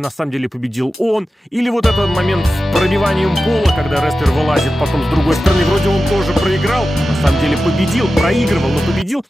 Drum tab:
CC |------------|------------|------------|x-----------|
HH |x-----x-----|x-x-x-x-x-x-|x-x-x-x-x---|--x-x-x-x-x-|
SD |------------|------o-----|------o----o|------o-----|
BD |------------|o---o-------|o---o-----o-|o-----o-----|

CC |------------|
HH |x-x-x-x-x-x-|
SD |------o-----|
BD |o-----o-----|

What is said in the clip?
на самом деле победил он. Или вот этот момент с пробиванием пола, когда рестлер вылазит потом с другой стороны, вроде он тоже проиграл, а на самом деле победил, проигрывал, но победил,